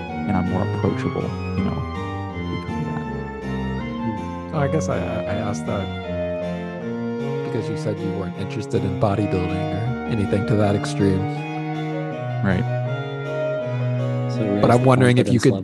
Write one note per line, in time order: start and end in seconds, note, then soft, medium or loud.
0.00 0.10 G#5 medium
0.09 0.43 D#2 medium
0.09 0.46 D#2 medium
0.09 0.85 A#4 medium
0.09 0.45 F#5 medium
0.45 0.79 G#2 soft
0.45 0.83 G#2 medium
0.45 0.99 C4 soft
0.45 0.99 F#4 soft
0.45 1.00 A#4 soft
0.45 0.84 A#5 medium
0.82 1.16 C3 soft
0.82 1.20 C3 medium
0.82 1.59 G#4 medium
0.82 1.03 C6 medium
1.01 1.21 C#6 medium
1.20 1.53 F#2 soft
1.20 1.59 F#2 medium
1.20 1.47 C4 soft
1.20 1.47 F#4 soft
1.20 1.47 A#4 soft
1.20 1.59 D#6 medium
1.57 1.91 E2 soft
1.57 1.96 E2 medium
1.57 2.31 G4 medium
1.57 1.96 C6 medium
1.94 2.28 G2 soft
1.94 2.31 G2 medium
1.94 2.21 C#4 soft
1.94 2.21 G4 soft
1.94 2.22 A#4 soft
1.94 2.31 A#5 medium
2.31 2.64 F2 soft
2.31 2.68 F2 medium
2.31 3.81 A4 medium
2.31 2.68 C6 medium
2.67 3.01 D#2 soft
2.67 3.04 D#2 medium
2.67 2.94 C4 soft
2.67 3.21 F4 soft
2.67 3.22 C5 soft
2.67 3.41 A5 medium
3.05 3.39 C#2 soft
3.05 3.42 C#2 medium
3.42 3.76 C2 soft
3.42 3.81 C2 medium
3.42 3.69 C4 soft
3.42 3.96 F4 soft
3.42 3.96 C5 soft
3.42 3.82 A#5 medium
3.79 4.16 D#2 medium
3.79 4.13 D#2 soft
3.79 5.00 C5 medium
3.79 3.98 C6 medium
3.99 4.17 A5 medium
4.17 4.50 F2 soft
4.17 4.55 F2 medium
4.17 4.43 C4 soft
4.17 4.44 F4 soft
4.17 4.44 C5 soft
4.53 4.90 F#2 medium
4.53 4.87 F#2 soft
4.53 4.88 C#5 medium
4.90 5.24 F2 soft
4.90 5.27 F2 medium
4.90 5.18 A#3 soft
4.90 5.18 C#4 soft
4.90 5.18 F#4 soft
4.90 5.29 D#5 medium
5.27 5.62 D#2 soft
5.27 5.65 D#2 medium
5.27 6.05 A#4 medium
5.27 5.46 F5 medium
5.46 5.54 F#5 medium
5.65 6.03 F#2 medium
5.65 6.00 F#2 soft
5.65 5.93 A#3 soft
5.65 5.94 C4 soft
5.65 5.94 F#4 soft
5.65 6.05 F5 medium
6.03 6.38 F2 soft
6.03 6.41 F2 medium
6.03 6.83 A4 soft
6.03 6.43 D#5 medium
6.41 6.80 F3 soft
6.41 6.77 F3 soft
6.41 6.70 A3 soft
6.41 6.70 C4 soft
6.41 6.70 F4 soft
6.41 6.80 C5 medium
6.81 7.19 A#2 medium
6.81 7.16 A#2 soft
6.81 8.79 F4 medium
6.81 8.69 A#4 medium
7.19 7.57 C#3 medium
7.19 7.54 C#3 soft
7.19 7.75 A#3 soft
7.19 7.75 C#4 soft
7.19 7.76 F4 soft
7.58 7.96 D#3 medium
7.58 7.93 D#3 soft
7.97 8.31 F3 soft
7.97 8.34 F3 medium
7.97 8.52 A#3 soft
7.97 8.52 C#4 soft
7.97 8.52 F4 soft
8.35 8.72 C#3 soft
8.35 8.69 C#3 soft
8.72 9.10 C3 soft
8.72 9.07 C3 soft
8.72 9.00 A#3 soft
8.72 9.01 C#4 soft
8.72 9.01 F4 soft
9.10 9.82 D#3 soft
9.10 9.83 D#3 medium
9.10 9.87 F#4 medium
9.10 9.50 D#5 medium
9.49 10.03 A#3 soft
9.49 10.03 F#4 soft
9.49 9.88 F5 medium
9.86 10.60 D#2 medium
9.86 10.58 D#2 soft
9.86 10.63 A#4 medium
9.86 10.07 F#5 medium
10.05 10.23 G#5 medium
10.24 10.52 A#3 soft
10.24 10.52 F#4 soft
10.24 10.42 F#5 medium
10.43 10.61 D#5 medium
10.61 11.35 D3 medium
10.61 11.33 D3 soft
10.61 11.35 G#4 medium
10.61 10.98 F5 medium
10.99 11.27 A#3 soft
10.99 11.27 F4 soft
10.99 11.27 A#4 soft
10.99 11.06 A#5 medium
11.19 11.38 F#5 medium
11.36 12.13 D#3 medium
11.36 12.08 D#3 soft
11.36 12.88 F#4 medium
11.36 11.56 G#5 medium
11.54 11.74 F#5 medium
11.73 12.01 A#3 soft
11.73 12.29 D#4 soft
11.73 12.29 F#4 soft
11.73 11.92 F5 medium
11.92 12.00 C#5 medium
12.11 12.88 B2 medium
12.11 12.83 B2 soft
12.11 12.18 D#5 medium
12.29 12.37 F5 medium
12.49 12.77 A#3 soft
12.49 13.04 D#4 soft
12.49 13.04 F#4 soft
12.49 12.67 F#5 medium
12.68 12.75 D#5 medium
12.86 13.61 C#3 medium
12.86 13.58 C#3 soft
12.86 13.61 A#4 medium
12.86 13.23 F5 medium
13.24 13.52 A#3 soft
13.24 13.52 D#4 soft
13.24 13.52 F#4 soft
13.24 13.61 D#5 medium
13.61 14.35 B2 medium
13.61 14.32 B2 soft
13.61 14.93 G#4 medium
13.61 13.81 B4 medium
13.79 14.00 D#5 medium
13.98 14.36 B3 soft
13.98 14.53 D#4 soft
13.98 14.53 F#4 soft
13.98 14.37 C#5 medium
14.35 14.93 B3 medium
14.35 14.73 B3 soft
14.35 14.55 D#5 medium
14.55 14.75 F5 medium
14.73 14.93 B3 soft
14.73 14.93 D#4 soft
14.73 14.93 F#4 soft
14.73 14.93 D#5 medium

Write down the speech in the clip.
and i'm more approachable you know because of that hmm. Oh, I guess I I I asked that because you said you weren't interested in bodybuilding or anything to that extreme. right So, but I'm wondering if you could level.